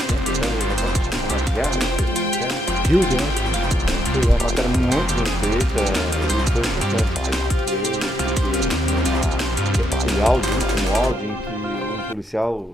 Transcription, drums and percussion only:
0.00 snare, ride
0.09 kick, closed hi-hat, ride, shaker
0.18 ride
0.26 closed hi-hat, ride
0.35 ride, shaker
0.43 snare, closed hi-hat, ride, shaker
0.61 closed hi-hat, ride
0.69 snare
0.78 closed hi-hat, ride, shaker
0.87 snare
0.95 kick, closed hi-hat, ride, shaker
1.04 shaker
1.12 snare, closed hi-hat, ride, shaker
1.30 closed hi-hat, ride, shaker
1.38 shaker
1.47 kick, closed hi-hat, ride, shaker
1.55 ride
1.64 closed hi-hat, ride
1.73 shaker
1.81 snare, closed hi-hat, ride, shaker
1.99 kick, closed hi-hat, ride
2.07 ride
2.16 closed hi-hat, ride, shaker
2.33 closed hi-hat, ride, shaker
2.42 shaker
2.50 snare, closed hi-hat, ride, shaker
2.68 snare, closed hi-hat, ride, shaker
2.76 shaker
2.85 kick, closed hi-hat, ride, shaker
2.93 ride
3.02 closed hi-hat, ride
3.11 ride, shaker
3.19 snare, closed hi-hat, ride, shaker
3.37 closed hi-hat, ride
3.45 snare
3.54 closed hi-hat, ride, shaker
3.62 snare
3.71 kick, closed hi-hat, ride, shaker
3.80 shaker
3.88 snare, closed hi-hat, ride, shaker
4.06 closed hi-hat, ride, shaker
4.14 shaker
4.23 kick, closed hi-hat, ride, shaker
4.31 ride
4.40 closed hi-hat, ride
4.49 shaker
4.57 snare, closed hi-hat, ride, shaker
4.74 kick, closed hi-hat, ride
4.83 ride
4.92 closed hi-hat, ride, shaker
5.09 closed hi-hat, ride, shaker
5.18 shaker
5.26 snare, closed hi-hat, ride, shaker
5.43 snare, closed hi-hat, ride, shaker
5.52 shaker
5.61 kick, closed hi-hat, ride, shaker
5.69 ride
5.78 closed hi-hat, ride
5.87 ride, shaker
5.95 snare, closed hi-hat, ride, shaker
6.12 closed hi-hat, ride
6.21 snare
6.30 closed hi-hat, ride, shaker
6.38 snare
6.47 kick, closed hi-hat, ride, shaker
6.56 shaker
6.64 snare, closed hi-hat, ride, shaker
6.81 closed hi-hat, ride, shaker
6.90 shaker
6.99 kick, closed hi-hat, ride, shaker
7.07 ride
7.16 closed hi-hat, ride
7.24 shaker
7.33 snare, closed hi-hat, ride, shaker
7.50 kick, closed hi-hat, ride
7.59 ride
7.68 closed hi-hat, ride, shaker
7.85 closed hi-hat, ride, shaker
7.93 shaker
8.02 snare, closed hi-hat, ride, shaker
8.19 snare, closed hi-hat, ride, shaker
8.28 shaker
8.37 kick, closed hi-hat, ride, shaker
8.45 ride
8.54 closed hi-hat, ride
8.62 ride, shaker
8.71 snare, closed hi-hat, ride, shaker
8.88 closed hi-hat, ride
8.97 snare
9.05 closed hi-hat, ride, shaker
9.14 snare
9.23 kick, closed hi-hat, ride, shaker
9.31 shaker
9.40 snare, closed hi-hat, ride, shaker
9.57 closed hi-hat, ride, shaker
9.66 shaker
9.74 kick, closed hi-hat, ride, shaker
9.83 ride
9.92 closed hi-hat, ride
10.00 shaker
10.09 snare, closed hi-hat, ride, shaker
10.26 kick, closed hi-hat, ride
10.35 ride
10.43 snare, closed hi-hat, ride, shaker
10.48 snare, ride
10.52 snare, ride
10.61 snare, closed hi-hat, ride, shaker
10.69 snare, ride, shaker
10.78 snare, closed hi-hat, ride, shaker
10.87 snare, ride
10.95 snare, closed hi-hat, ride, shaker
11.04 snare, ride, shaker
11.30 ride
11.47 ride
11.73 snare
11.81 ride
11.90 snare

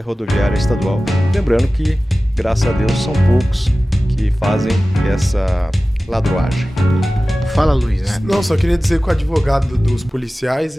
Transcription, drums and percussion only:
0.30 kick, closed hi-hat
0.56 closed hi-hat
0.82 closed hi-hat
1.08 snare, closed hi-hat
1.34 kick, closed hi-hat
1.59 kick, closed hi-hat
1.85 kick, closed hi-hat
2.11 kick, closed hi-hat
2.37 closed hi-hat
2.63 closed hi-hat
2.89 snare, closed hi-hat
3.15 kick, closed hi-hat
3.40 kick, closed hi-hat
3.66 kick, closed hi-hat
3.92 kick, closed hi-hat
4.18 closed hi-hat
4.44 closed hi-hat
4.70 snare, closed hi-hat
4.96 kick, closed hi-hat
5.22 kick, closed hi-hat
5.48 kick, closed hi-hat
5.74 kick, closed hi-hat
6.00 closed hi-hat
6.26 closed hi-hat
6.51 snare, closed hi-hat
6.77 closed hi-hat, high tom
6.90 high tom
7.03 closed hi-hat, mid tom
7.29 closed hi-hat, floor tom
7.42 floor tom
7.55 kick, closed hi-hat
7.81 closed hi-hat
8.07 closed hi-hat
8.33 snare, closed hi-hat
8.58 kick, closed hi-hat
8.84 kick, closed hi-hat
9.10 kick, closed hi-hat
9.36 kick, closed hi-hat
9.62 closed hi-hat
9.88 closed hi-hat

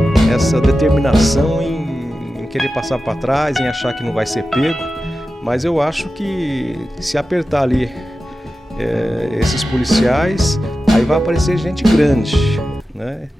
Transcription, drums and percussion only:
0.16 kick, snare, floor tom
0.40 floor tom
0.64 kick, floor tom
0.89 floor tom
1.13 kick, snare, floor tom
1.38 floor tom
9.42 kick, floor tom, crash
9.90 kick, snare
10.15 floor tom
10.39 kick, floor tom
10.88 kick, snare
11.36 kick, floor tom
11.85 kick, snare
12.09 floor tom
12.33 kick, floor tom

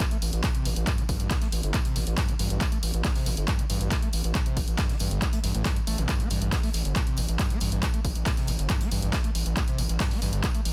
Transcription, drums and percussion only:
0.00 kick, clap, closed hi-hat, tambourine
0.11 closed hi-hat
0.22 open hi-hat, tambourine
0.33 closed hi-hat
0.43 kick, snare, clap, closed hi-hat, tambourine
0.55 closed hi-hat
0.65 open hi-hat, tambourine
0.76 closed hi-hat
0.87 kick, clap, closed hi-hat, tambourine
0.98 closed hi-hat
1.09 kick, open hi-hat, tambourine
1.20 closed hi-hat
1.30 kick, snare, clap, closed hi-hat, tambourine
1.42 snare, closed hi-hat
1.52 open hi-hat, tambourine
1.63 closed hi-hat
1.74 kick, clap, closed hi-hat, tambourine
1.85 closed hi-hat
1.96 snare, open hi-hat, tambourine
2.07 closed hi-hat
2.18 kick, snare, clap, closed hi-hat, tambourine
2.29 closed hi-hat
2.39 open hi-hat, tambourine
2.50 closed hi-hat
2.61 kick, clap, closed hi-hat, tambourine
2.72 closed hi-hat
2.83 open hi-hat, tambourine
2.94 closed hi-hat
3.04 kick, snare, clap, closed hi-hat, tambourine
3.15 snare, open hi-hat
3.26 snare, open hi-hat, tambourine
3.37 closed hi-hat
3.48 kick, clap, closed hi-hat, tambourine
3.59 closed hi-hat
3.69 open hi-hat, tambourine
3.81 closed hi-hat
3.91 kick, snare, clap, closed hi-hat, tambourine
4.02 closed hi-hat
4.13 open hi-hat, tambourine
4.24 closed hi-hat
4.35 kick, clap, closed hi-hat, tambourine
4.46 closed hi-hat
4.57 kick, open hi-hat, tambourine
4.68 closed hi-hat
4.78 kick, snare, clap, closed hi-hat, tambourine
4.89 snare, closed hi-hat
4.99 open hi-hat, tambourine
5.11 closed hi-hat
5.22 kick, clap, closed hi-hat, tambourine
5.33 closed hi-hat
5.44 snare, open hi-hat, tambourine
5.55 closed hi-hat
5.65 kick, snare, clap, closed hi-hat, tambourine
5.76 closed hi-hat
5.87 open hi-hat, tambourine
5.98 closed hi-hat
6.09 kick, clap, closed hi-hat, tambourine
6.20 closed hi-hat
6.30 open hi-hat, tambourine
6.42 closed hi-hat
6.52 kick, snare, clap, closed hi-hat, tambourine
6.63 snare, open hi-hat
6.73 snare, open hi-hat, tambourine
6.85 closed hi-hat
6.96 kick, clap, closed hi-hat, tambourine
7.07 closed hi-hat
7.17 open hi-hat, tambourine
7.29 closed hi-hat
7.39 kick, snare, clap, closed hi-hat, tambourine
7.50 closed hi-hat
7.60 open hi-hat, tambourine
7.72 closed hi-hat
7.83 kick, clap, closed hi-hat, tambourine
7.94 closed hi-hat
8.05 kick, open hi-hat, tambourine
8.15 closed hi-hat
8.26 kick, snare, clap, closed hi-hat, tambourine
8.37 snare, closed hi-hat
8.47 open hi-hat, tambourine
8.59 closed hi-hat
8.69 kick, clap, closed hi-hat, tambourine
8.81 closed hi-hat
8.91 snare, open hi-hat, tambourine
9.02 closed hi-hat
9.13 kick, snare, clap, closed hi-hat, tambourine
9.24 closed hi-hat
9.35 open hi-hat, tambourine
9.46 closed hi-hat
9.57 kick, clap, closed hi-hat, tambourine
9.68 closed hi-hat
9.78 open hi-hat, tambourine
9.89 closed hi-hat
10.00 kick, snare, clap, closed hi-hat, tambourine
10.11 snare, open hi-hat
10.22 snare, open hi-hat, tambourine
10.33 closed hi-hat
10.44 kick, clap, closed hi-hat, tambourine
10.55 closed hi-hat
10.65 open hi-hat, tambourine

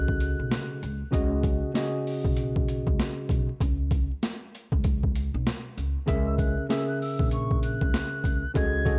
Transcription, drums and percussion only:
0.08 kick
0.20 closed hi-hat
0.52 snare, closed hi-hat
0.83 closed hi-hat
1.13 kick, closed hi-hat
1.43 kick, closed hi-hat
1.75 snare, closed hi-hat
2.07 open hi-hat
2.25 kick
2.37 closed hi-hat
2.56 kick
2.68 closed hi-hat
2.87 kick
3.00 snare, closed hi-hat
3.29 kick, closed hi-hat
3.60 kick, closed hi-hat
3.91 kick, closed hi-hat
4.23 snare, closed hi-hat
4.55 closed hi-hat
4.72 kick
4.84 kick, closed hi-hat
5.03 kick
5.15 closed hi-hat
5.47 snare, closed hi-hat
5.78 closed hi-hat
6.08 kick, closed hi-hat
6.38 kick, closed hi-hat
6.70 snare, closed hi-hat
7.02 open hi-hat
7.19 kick
7.31 closed hi-hat
7.51 kick
7.63 closed hi-hat
7.81 kick
7.94 snare, closed hi-hat
8.24 kick, closed hi-hat
8.55 kick, closed hi-hat
8.86 kick, closed hi-hat

